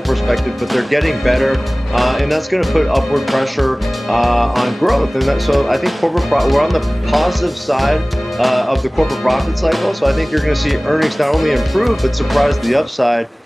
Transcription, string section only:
X:1
M:4/4
L:1/16
Q:"Swing 16ths" 1/4=93
K:Bbm
V:1 name="String section"
[B,,A,Dce]4- [B,,A,Dce] z [B,,A,Dce]4- [B,,A,Dce] [B,,A,Dce]4 z | [B,,A,Dce]2 [B,,A,Dce]4 z [B,,A,Dce]4- [B,,A,Dce] [B,,A,Dce]2 [B,,A,Dce]2 | [B,,A,Fce]4- [B,,A,Fce] z [B,,A,Fce]4- [B,,A,Fce] [B,,A,Fce]4 z | [B,,A,Fce]2 [B,,A,Fce]4 z [B,,A,Fce]4- [B,,A,Fce] [B,,A,Fce]2 [B,,A,Fce]2 |
[B,,A,Dce]4- [B,,A,Dce] z [B,,A,Dce]4- [B,,A,Dce] [B,,A,Dce]4 z |]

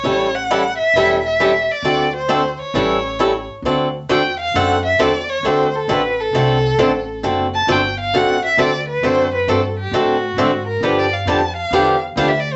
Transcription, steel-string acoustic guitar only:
X:1
M:4/4
L:1/8
Q:"Swing" 1/4=134
K:Dmix
V:1 name="Steel-string acoustic guitar"
[E,G,^CEA] z [E,G,CEA] z [E,G,CEA] z [E,G,CEA] z | [D,A,CFA] z [D,A,CFA] z [E,G,^CEA] z [E,G,CEA] z | [D,A,CFA] z [D,A,CFA] z [D,A,CFA] z [D,A,CFA] z | [D,A,CFA] z [D,A,CFA] z [D,A,CFA] z [D,A,CFA] z |
[D,A,CFA] z [D,A,CFA] z [D,A,CFA] z [D,A,CFA] z | [D,A,CFA] z [D,A,CFA] z [D,A,CFA] z [D,A,CFA] z | [D,=F,B,DG] z [D,F,B,DG] z [D,F,B,DG] z [D,F,B,DG] z |]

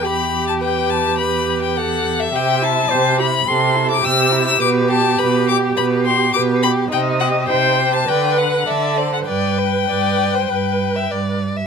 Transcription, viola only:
X:1
M:4/4
L:1/8
Q:1/4=104
K:G
V:1 name="Viola"
G8 | e2 c G A2 G2- | G6 G2 | _e2 c2 B2 A2 |
B6- B z |]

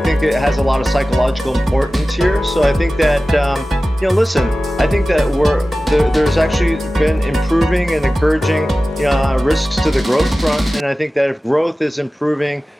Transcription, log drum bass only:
X:1
M:4/4
L:1/16
Q:"Swing 16ths" 1/4=111
K:G#phr
V:1 name="Log drum bass" clef=bass
G,,,3 G,,,3 G,,,2 A,,,3 G,,, G,,,2 A,,,2 | F,,,3 F,,,3 F,,,2 A,,,3 F,,, z4 | F,,,3 F,,,3 F,,,2 A,,,3 F,,, F,,,2 G,,,2 | G,,,3 G,,,3 G,,,2 A,,,3 G,,, z4 |
G,,,3 G,,,3 G,,,2 A,,, G,,, z G,,, A,,, z G,,, z |]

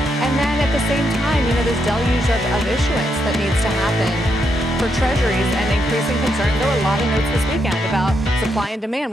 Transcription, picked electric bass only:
X:1
M:4/4
L:1/8
Q:1/4=164
K:D
V:1 name="Picked electric bass" clef=bass
D, D,, B,,, A,,, A,,, A,,, A,,, _E,, | E,,, E,,, E,,, A,,, B,,, B,,, B,,, D,, | D, D,, D,, A,,, A,,, A,,, A,,, F,,, | E,,, E,,, E,,, E,,, B,,, B,,, B,,, D,, |
D, D,, D,, D,, D,, D,, D,, D,, | D,, D,, A,, D,, D,, B,, D,, z |]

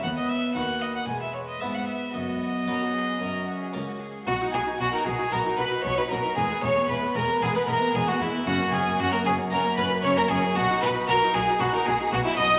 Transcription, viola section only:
X:1
M:4/4
L:1/16
Q:1/4=115
K:B
V:1 name="Viola section"
B,4 A,4 G,4 B,4 | B,8 C6 z2 | F D F D F D F D F D F D F D F D | G, B, G, B, G, B, G, B, G, B, G, B, G, B, G, B, |
C A, C A, C A, C A, C A, C A, C A, C A, | F D F D F D F D F D F D F D F D |]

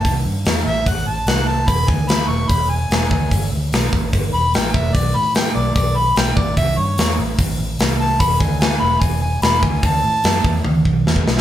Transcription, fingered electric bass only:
X:1
M:4/4
L:1/8
Q:1/4=147
K:Emix
V:1 name="Fingered electric bass" clef=bass
=C,, =G,, E,, A,,, A,,, A,,, C,,2 | E,,, D,,2 E,,, E,,,2 E,,, D,, | =G,,, D,, B,,, A,,, G,,, E,,, A,,, E,,, | B,,, A,,2 B,,, B,,,2 B,,, A,,, |
=C,, =G,, E,, A,,, A,,, A,,, C,,2 | E,,, D,,2 E,,, E,,,2 E,,, D,, | D,, A,, F,, E,, D,, B,,, E,, B,,, |]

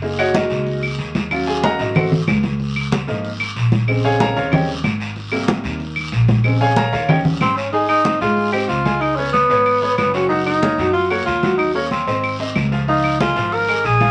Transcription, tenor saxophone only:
X:1
M:4/4
L:1/8
Q:1/4=187
K:Ab
V:1 name="Tenor saxophone"
z8 | z8 | z8 | z8 |
z8 | z6 C D | E E2 F2 G F2 | E D _C4 C D |
E E3 F _G F2 | E D C3 z3 | E2 F2 B2 A2 |]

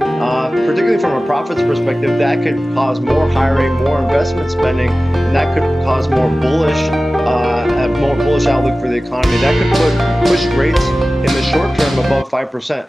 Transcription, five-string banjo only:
X:1
M:3/4
L:1/8
Q:1/4=118
K:Bb
V:1 name="Five-string banjo"
z6 | z6 | F A c f c A | F A c f c A |
G B e g e B | F B d f z2 | F B d f d B | G c f g f c |]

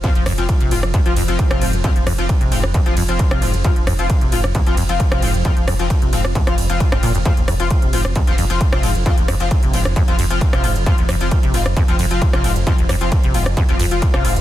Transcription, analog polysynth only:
X:1
M:4/4
L:1/16
Q:1/4=133
K:Fm
V:1 name="Analog polysynth"
[F,CF] z2 [F,CF] z2 [F,CF] z2 [F,CF] z [F,CF] z [F,CF] [F,CF] z | [F,CF] z2 [F,CF] z2 [F,CF] z2 [F,CF] z [F,CF] z [F,CF] [F,CF] z | [F,CF] z2 [F,CF] z2 [F,CF] z2 [F,CF] z [F,CF] z [F,CF] [F,CF] z | [F,CF] z2 [F,CF] z2 [F,CF] z2 [F,CF] z [F,CF] z [F,CF] [F,CF] z |
[F,CF] z2 [F,CF] z2 [F,CF] z2 [F,CF] z [F,CF] z [F,CF] [F,CF] z | [F,CF] z2 [F,CF] z2 [F,CF] z2 [F,CF] z [F,CF] z [F,CF] [F,CF] z | [F,CF] z2 [F,CF] z2 [F,CF] z2 [F,CF] z [F,CF] z [F,CF] [F,CF] z | [F,CF] z2 [F,CF] z2 [F,CF] z2 [F,CF] z [F,CF] z [F,CF] [F,CF] z |]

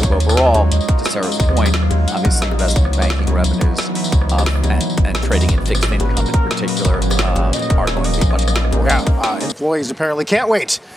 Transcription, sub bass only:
X:1
M:4/4
L:1/8
Q:"Swing 16ths" 1/4=176
K:Ebm
V:1 name="Sub bass" clef=bass
E,,3 E,, E,, z3 | E,,3 E,, z B,,,3 | D,,3 D,, D,, z3 | D,,3 D,, z A,,, C,, _F,, |
A,,,3 A,,, A,,, z3 | A,,,3 A,,, z E,,,3 | B,,,3 B,,, B,,, z3 |]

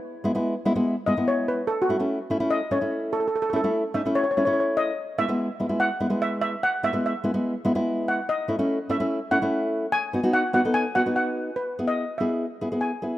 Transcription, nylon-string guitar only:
X:1
M:4/4
L:1/16
Q:1/4=146
K:E
V:1 name="Nylon-string guitar"
z2 [G,B,E] [G,B,E]2 z [G,B,E] [G,B,E]2 z [G,B,E] [G,B,E]4 z | z2 [A,CE] [A,CE]2 z [A,CE] [A,CE]2 z [A,CE] [A,CE]4 z | z2 [A,CE] [A,CE]2 z [A,CD] [A,CE]2 z [A,CE] [A,CE]4 z | z2 [G,B,E] [G,B,E]2 z [G,B,E] [G,B,E]2 z [G,B,E] [G,B,E]4 z |
z2 [G,B,E] [G,B,E]2 z [G,B,E] [G,B,E]2 z [G,B,E] [G,B,E]4 z | z2 [A,CE] [A,CE]2 z [A,CE] [A,CE]2 z [A,CE] [A,CE]4 z | z2 [B,DF] [B,DF]2 z [B,DF] [B,DA]2 z [B,DF] [B,DF]4 z | z2 [B,EG]2 z2 [B,EG]2 z2 [B,EG] [B,EG]2 z [B,EG]2 |]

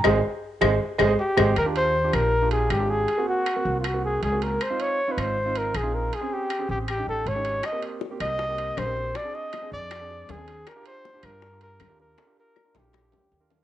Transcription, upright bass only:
X:1
M:4/4
L:1/8
Q:1/4=158
K:Eb
V:1 name="Upright bass" clef=bass
A,,, z2 A,,, z A,,, z A,,, | E,,3 B,,,3 A,,,2 | z3 C,,3 _D,,2 | z3 A,,,3 B,,,2 |
z3 =A,,,2 A,,, _A,,,2 | z3 C,,3 B,,,2 | z3 F,,3 E,,2 | z3 G,,3 E,,2 |
z3 B,,,2 D,, E,,2 |]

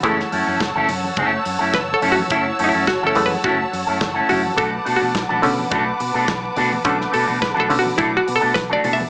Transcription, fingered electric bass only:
X:1
M:4/4
L:1/16
Q:1/4=106
K:Bdor
V:1 name="Fingered electric bass" clef=bass
F,,,2 F,, F,, F,,, F,,, F,,2 F,,,2 F,, F,, F,,,2 F,,2 | F,,,2 F,, F,, F,,, F,,, F,,2 F,,,2 F,, F,, F,,,2 F,,2 | B,,,2 B,, B,, B,,, B,,, B,,2 B,,,2 B,, B,, B,,,2 B,,2 | B,,,2 B,, B,, B,,, B,,, B,,2 B,,,2 B,, B,, B,,,2 B,,2 |]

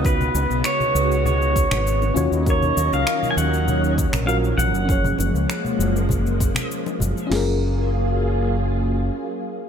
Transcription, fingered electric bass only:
X:1
M:4/4
L:1/16
Q:1/4=99
K:F#
V:1 name="Fingered electric bass" clef=bass
C,,2 C,, B,,, z2 C,,4- C,, G,,,3 D,, D,,- | D,,2 D,, C,, z2 D,,4- D,, A,,,3 A,,, F,,,- | F,,,2 F,,, C,, z2 F,,,4- F,,, z3 F,,, z | F,,,12 z4 |]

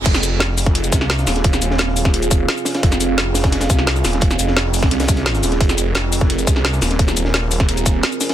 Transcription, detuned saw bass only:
X:1
M:4/4
L:1/8
Q:1/4=173
K:Fm
V:1 name="Detuned saw bass" clef=bass
F,,,4- F,,, C,,2 E,,,- | E,,, E,,,4- E,,, z2 | F,,,4- F,,, C,,2 E,,,- | E,,, F,,,3 C,,3 E,,, |
F,,,4- F,,, C,,2 E,,,- | E,,, E,,,4- E,,, z2 |]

